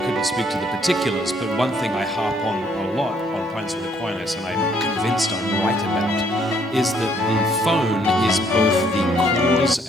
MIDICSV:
0, 0, Header, 1, 5, 480
1, 0, Start_track
1, 0, Key_signature, 3, "major"
1, 0, Tempo, 443787
1, 887, Time_signature, 4, 2, 24, 8
1, 2341, Tempo, 465839
1, 5221, Tempo, 441176
1, 10443, End_track
2, 0, Start_track
2, 0, Title_t, "Violin"
2, 0, Program_c, 0, 40
2, 0, Note_on_c, 0, 78, 40
2, 182, Note_off_c, 0, 78, 0
2, 187, Note_on_c, 0, 78, 41
2, 646, Note_off_c, 0, 78, 0
2, 650, Note_on_c, 0, 78, 39
2, 878, Note_off_c, 0, 78, 0
2, 884, Note_on_c, 0, 76, 37
2, 1119, Note_off_c, 0, 76, 0
2, 1129, Note_on_c, 0, 76, 35
2, 1599, Note_off_c, 0, 76, 0
2, 1607, Note_on_c, 0, 76, 35
2, 1845, Note_off_c, 0, 76, 0
2, 1852, Note_on_c, 0, 81, 33
2, 2090, Note_off_c, 0, 81, 0
2, 2104, Note_on_c, 0, 81, 38
2, 2576, Note_off_c, 0, 81, 0
2, 2597, Note_on_c, 0, 81, 35
2, 2817, Note_off_c, 0, 81, 0
2, 2823, Note_on_c, 0, 81, 32
2, 3064, Note_off_c, 0, 81, 0
2, 3083, Note_on_c, 0, 81, 32
2, 3551, Note_off_c, 0, 81, 0
2, 3556, Note_on_c, 0, 81, 32
2, 3791, Note_off_c, 0, 81, 0
2, 3799, Note_on_c, 0, 80, 31
2, 4032, Note_off_c, 0, 80, 0
2, 4045, Note_on_c, 0, 80, 32
2, 4510, Note_off_c, 0, 80, 0
2, 4529, Note_on_c, 0, 80, 42
2, 4755, Note_off_c, 0, 80, 0
2, 4763, Note_on_c, 0, 81, 78
2, 4976, Note_off_c, 0, 81, 0
2, 4999, Note_on_c, 0, 80, 68
2, 5229, Note_on_c, 0, 78, 74
2, 5245, Note_off_c, 0, 80, 0
2, 5468, Note_off_c, 0, 78, 0
2, 5486, Note_on_c, 0, 76, 59
2, 5712, Note_off_c, 0, 76, 0
2, 5732, Note_on_c, 0, 76, 67
2, 5958, Note_on_c, 0, 81, 78
2, 5974, Note_off_c, 0, 76, 0
2, 6098, Note_on_c, 0, 80, 55
2, 6114, Note_off_c, 0, 81, 0
2, 6203, Note_off_c, 0, 80, 0
2, 6210, Note_on_c, 0, 78, 70
2, 6434, Note_off_c, 0, 78, 0
2, 6445, Note_on_c, 0, 76, 66
2, 6672, Note_off_c, 0, 76, 0
2, 6680, Note_on_c, 0, 78, 80
2, 6767, Note_off_c, 0, 78, 0
2, 6912, Note_on_c, 0, 76, 67
2, 6999, Note_off_c, 0, 76, 0
2, 7158, Note_on_c, 0, 78, 67
2, 7379, Note_off_c, 0, 78, 0
2, 7385, Note_on_c, 0, 80, 68
2, 7642, Note_on_c, 0, 81, 74
2, 7658, Note_off_c, 0, 80, 0
2, 8352, Note_off_c, 0, 81, 0
2, 8578, Note_on_c, 0, 78, 93
2, 8665, Note_off_c, 0, 78, 0
2, 8837, Note_on_c, 0, 76, 78
2, 8924, Note_off_c, 0, 76, 0
2, 9069, Note_on_c, 0, 74, 89
2, 9314, Note_on_c, 0, 73, 80
2, 9330, Note_off_c, 0, 74, 0
2, 9523, Note_off_c, 0, 73, 0
2, 9530, Note_on_c, 0, 73, 84
2, 9617, Note_off_c, 0, 73, 0
2, 9783, Note_on_c, 0, 78, 90
2, 9889, Note_on_c, 0, 77, 77
2, 9905, Note_off_c, 0, 78, 0
2, 10020, Note_on_c, 0, 74, 90
2, 10036, Note_off_c, 0, 77, 0
2, 10272, Note_on_c, 0, 73, 83
2, 10289, Note_off_c, 0, 74, 0
2, 10443, Note_off_c, 0, 73, 0
2, 10443, End_track
3, 0, Start_track
3, 0, Title_t, "Violin"
3, 0, Program_c, 1, 40
3, 0, Note_on_c, 1, 71, 34
3, 177, Note_off_c, 1, 71, 0
3, 184, Note_on_c, 1, 71, 45
3, 645, Note_off_c, 1, 71, 0
3, 654, Note_on_c, 1, 71, 42
3, 884, Note_off_c, 1, 71, 0
3, 897, Note_on_c, 1, 73, 43
3, 1121, Note_off_c, 1, 73, 0
3, 1127, Note_on_c, 1, 73, 37
3, 1598, Note_off_c, 1, 73, 0
3, 1607, Note_on_c, 1, 73, 40
3, 1842, Note_off_c, 1, 73, 0
3, 1848, Note_on_c, 1, 71, 32
3, 2084, Note_off_c, 1, 71, 0
3, 2091, Note_on_c, 1, 71, 36
3, 2570, Note_off_c, 1, 71, 0
3, 2583, Note_on_c, 1, 71, 33
3, 2817, Note_off_c, 1, 71, 0
3, 2823, Note_on_c, 1, 73, 35
3, 3055, Note_off_c, 1, 73, 0
3, 3061, Note_on_c, 1, 73, 34
3, 3540, Note_off_c, 1, 73, 0
3, 3555, Note_on_c, 1, 73, 33
3, 3790, Note_off_c, 1, 73, 0
3, 3797, Note_on_c, 1, 71, 30
3, 4028, Note_off_c, 1, 71, 0
3, 4034, Note_on_c, 1, 71, 37
3, 4504, Note_off_c, 1, 71, 0
3, 4514, Note_on_c, 1, 71, 40
3, 4747, Note_off_c, 1, 71, 0
3, 4758, Note_on_c, 1, 69, 66
3, 4984, Note_on_c, 1, 68, 58
3, 5000, Note_off_c, 1, 69, 0
3, 5218, Note_on_c, 1, 66, 61
3, 5235, Note_off_c, 1, 68, 0
3, 5468, Note_on_c, 1, 64, 58
3, 5484, Note_off_c, 1, 66, 0
3, 5696, Note_off_c, 1, 64, 0
3, 5703, Note_on_c, 1, 64, 60
3, 5941, Note_off_c, 1, 64, 0
3, 5947, Note_on_c, 1, 69, 63
3, 5995, Note_off_c, 1, 69, 0
3, 6066, Note_on_c, 1, 68, 53
3, 6185, Note_on_c, 1, 66, 63
3, 6201, Note_off_c, 1, 68, 0
3, 6433, Note_on_c, 1, 64, 60
3, 6449, Note_off_c, 1, 66, 0
3, 6668, Note_on_c, 1, 66, 62
3, 6685, Note_off_c, 1, 64, 0
3, 6911, Note_on_c, 1, 64, 55
3, 6928, Note_off_c, 1, 66, 0
3, 7145, Note_off_c, 1, 64, 0
3, 7152, Note_on_c, 1, 66, 61
3, 7239, Note_off_c, 1, 66, 0
3, 7385, Note_on_c, 1, 68, 65
3, 7621, Note_off_c, 1, 68, 0
3, 7631, Note_on_c, 1, 69, 64
3, 8332, Note_off_c, 1, 69, 0
3, 8585, Note_on_c, 1, 66, 79
3, 8831, Note_on_c, 1, 64, 69
3, 8848, Note_off_c, 1, 66, 0
3, 9058, Note_off_c, 1, 64, 0
3, 9064, Note_on_c, 1, 62, 76
3, 9304, Note_on_c, 1, 61, 69
3, 9320, Note_off_c, 1, 62, 0
3, 9536, Note_off_c, 1, 61, 0
3, 9542, Note_on_c, 1, 61, 79
3, 9777, Note_off_c, 1, 61, 0
3, 9802, Note_on_c, 1, 66, 76
3, 9915, Note_on_c, 1, 65, 58
3, 9931, Note_off_c, 1, 66, 0
3, 10026, Note_on_c, 1, 62, 79
3, 10042, Note_off_c, 1, 65, 0
3, 10263, Note_off_c, 1, 62, 0
3, 10268, Note_on_c, 1, 61, 68
3, 10443, Note_off_c, 1, 61, 0
3, 10443, End_track
4, 0, Start_track
4, 0, Title_t, "Cello"
4, 0, Program_c, 2, 42
4, 0, Note_on_c, 2, 66, 72
4, 174, Note_on_c, 2, 71, 66
4, 190, Note_off_c, 2, 66, 0
4, 414, Note_on_c, 2, 69, 60
4, 430, Note_off_c, 2, 71, 0
4, 648, Note_on_c, 2, 71, 58
4, 665, Note_off_c, 2, 69, 0
4, 883, Note_off_c, 2, 71, 0
4, 889, Note_on_c, 2, 69, 69
4, 1121, Note_on_c, 2, 68, 57
4, 1138, Note_off_c, 2, 69, 0
4, 1354, Note_off_c, 2, 68, 0
4, 1361, Note_on_c, 2, 66, 51
4, 1447, Note_off_c, 2, 66, 0
4, 1602, Note_on_c, 2, 64, 45
4, 1838, Note_off_c, 2, 64, 0
4, 1845, Note_on_c, 2, 64, 62
4, 1931, Note_off_c, 2, 64, 0
4, 2089, Note_on_c, 2, 66, 51
4, 2176, Note_off_c, 2, 66, 0
4, 2332, Note_on_c, 2, 68, 47
4, 2691, Note_off_c, 2, 68, 0
4, 2700, Note_on_c, 2, 66, 48
4, 2820, Note_on_c, 2, 64, 44
4, 2836, Note_off_c, 2, 66, 0
4, 4511, Note_off_c, 2, 64, 0
4, 4746, Note_on_c, 2, 45, 54
4, 5162, Note_off_c, 2, 45, 0
4, 5211, Note_on_c, 2, 45, 46
4, 5643, Note_off_c, 2, 45, 0
4, 5700, Note_on_c, 2, 44, 59
4, 6128, Note_off_c, 2, 44, 0
4, 6178, Note_on_c, 2, 44, 53
4, 6606, Note_off_c, 2, 44, 0
4, 6664, Note_on_c, 2, 45, 61
4, 7090, Note_off_c, 2, 45, 0
4, 7145, Note_on_c, 2, 45, 54
4, 7569, Note_off_c, 2, 45, 0
4, 7624, Note_on_c, 2, 45, 72
4, 8047, Note_off_c, 2, 45, 0
4, 8100, Note_on_c, 2, 45, 53
4, 8524, Note_off_c, 2, 45, 0
4, 8576, Note_on_c, 2, 42, 70
4, 9001, Note_off_c, 2, 42, 0
4, 9054, Note_on_c, 2, 42, 60
4, 9482, Note_off_c, 2, 42, 0
4, 9540, Note_on_c, 2, 41, 79
4, 9964, Note_off_c, 2, 41, 0
4, 10022, Note_on_c, 2, 41, 65
4, 10443, Note_off_c, 2, 41, 0
4, 10443, End_track
5, 0, Start_track
5, 0, Title_t, "Viola"
5, 0, Program_c, 3, 41
5, 0, Note_on_c, 3, 62, 54
5, 363, Note_off_c, 3, 62, 0
5, 421, Note_on_c, 3, 62, 49
5, 834, Note_off_c, 3, 62, 0
5, 898, Note_on_c, 3, 61, 50
5, 1314, Note_off_c, 3, 61, 0
5, 1365, Note_on_c, 3, 61, 49
5, 1791, Note_off_c, 3, 61, 0
5, 1852, Note_on_c, 3, 62, 50
5, 2283, Note_off_c, 3, 62, 0
5, 2338, Note_on_c, 3, 62, 42
5, 2766, Note_off_c, 3, 62, 0
5, 2828, Note_on_c, 3, 52, 45
5, 3257, Note_off_c, 3, 52, 0
5, 3321, Note_on_c, 3, 52, 41
5, 3741, Note_off_c, 3, 52, 0
5, 3801, Note_on_c, 3, 52, 45
5, 4221, Note_off_c, 3, 52, 0
5, 4275, Note_on_c, 3, 52, 41
5, 4697, Note_off_c, 3, 52, 0
5, 4748, Note_on_c, 3, 64, 43
5, 4869, Note_on_c, 3, 61, 43
5, 4885, Note_off_c, 3, 64, 0
5, 4982, Note_on_c, 3, 64, 43
5, 4997, Note_off_c, 3, 61, 0
5, 5100, Note_on_c, 3, 61, 38
5, 5115, Note_off_c, 3, 64, 0
5, 5209, Note_off_c, 3, 61, 0
5, 5215, Note_on_c, 3, 64, 45
5, 5343, Note_on_c, 3, 61, 42
5, 5359, Note_off_c, 3, 64, 0
5, 5467, Note_on_c, 3, 64, 45
5, 5484, Note_off_c, 3, 61, 0
5, 5587, Note_on_c, 3, 61, 37
5, 5603, Note_off_c, 3, 64, 0
5, 5702, Note_off_c, 3, 61, 0
5, 5709, Note_on_c, 3, 64, 46
5, 5827, Note_on_c, 3, 62, 41
5, 5844, Note_off_c, 3, 64, 0
5, 5945, Note_on_c, 3, 64, 43
5, 5961, Note_off_c, 3, 62, 0
5, 6054, Note_on_c, 3, 62, 38
5, 6071, Note_off_c, 3, 64, 0
5, 6176, Note_off_c, 3, 62, 0
5, 6183, Note_on_c, 3, 64, 44
5, 6301, Note_on_c, 3, 62, 47
5, 6318, Note_off_c, 3, 64, 0
5, 6424, Note_on_c, 3, 64, 44
5, 6440, Note_off_c, 3, 62, 0
5, 6535, Note_on_c, 3, 62, 45
5, 6551, Note_off_c, 3, 64, 0
5, 6649, Note_off_c, 3, 62, 0
5, 6656, Note_on_c, 3, 64, 51
5, 6777, Note_on_c, 3, 61, 46
5, 6793, Note_off_c, 3, 64, 0
5, 6897, Note_on_c, 3, 64, 46
5, 6914, Note_off_c, 3, 61, 0
5, 7021, Note_on_c, 3, 61, 43
5, 7037, Note_off_c, 3, 64, 0
5, 7133, Note_off_c, 3, 61, 0
5, 7140, Note_on_c, 3, 64, 48
5, 7256, Note_on_c, 3, 61, 48
5, 7272, Note_off_c, 3, 64, 0
5, 7380, Note_on_c, 3, 64, 48
5, 7396, Note_off_c, 3, 61, 0
5, 7499, Note_on_c, 3, 61, 40
5, 7516, Note_off_c, 3, 64, 0
5, 7612, Note_off_c, 3, 61, 0
5, 7618, Note_on_c, 3, 64, 44
5, 7743, Note_on_c, 3, 61, 49
5, 7760, Note_off_c, 3, 64, 0
5, 7866, Note_on_c, 3, 64, 47
5, 7882, Note_off_c, 3, 61, 0
5, 7982, Note_on_c, 3, 61, 46
5, 7998, Note_off_c, 3, 64, 0
5, 8095, Note_off_c, 3, 61, 0
5, 8101, Note_on_c, 3, 64, 48
5, 8220, Note_on_c, 3, 61, 51
5, 8236, Note_off_c, 3, 64, 0
5, 8334, Note_on_c, 3, 64, 44
5, 8350, Note_off_c, 3, 61, 0
5, 8453, Note_on_c, 3, 61, 48
5, 8469, Note_off_c, 3, 64, 0
5, 8560, Note_off_c, 3, 61, 0
5, 8566, Note_on_c, 3, 54, 53
5, 8698, Note_on_c, 3, 57, 53
5, 8714, Note_off_c, 3, 54, 0
5, 8823, Note_on_c, 3, 54, 49
5, 8839, Note_off_c, 3, 57, 0
5, 8936, Note_on_c, 3, 57, 48
5, 8952, Note_off_c, 3, 54, 0
5, 9047, Note_off_c, 3, 57, 0
5, 9054, Note_on_c, 3, 54, 55
5, 9172, Note_on_c, 3, 57, 55
5, 9189, Note_off_c, 3, 54, 0
5, 9290, Note_on_c, 3, 54, 61
5, 9306, Note_off_c, 3, 57, 0
5, 9408, Note_on_c, 3, 57, 45
5, 9425, Note_off_c, 3, 54, 0
5, 9530, Note_off_c, 3, 57, 0
5, 9536, Note_on_c, 3, 61, 56
5, 9644, Note_on_c, 3, 59, 52
5, 9660, Note_off_c, 3, 61, 0
5, 9771, Note_on_c, 3, 61, 52
5, 9787, Note_off_c, 3, 59, 0
5, 9892, Note_on_c, 3, 59, 55
5, 9908, Note_off_c, 3, 61, 0
5, 10006, Note_off_c, 3, 59, 0
5, 10013, Note_on_c, 3, 61, 57
5, 10135, Note_on_c, 3, 59, 63
5, 10152, Note_off_c, 3, 61, 0
5, 10257, Note_on_c, 3, 61, 57
5, 10273, Note_off_c, 3, 59, 0
5, 10372, Note_on_c, 3, 59, 59
5, 10389, Note_off_c, 3, 61, 0
5, 10443, Note_off_c, 3, 59, 0
5, 10443, End_track
0, 0, End_of_file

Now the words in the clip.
couldn't speak to the particulars, but one thing I harp on a lot on Pints with Aquinas, and I'm convinced I'm right about, is that the phone is both the cause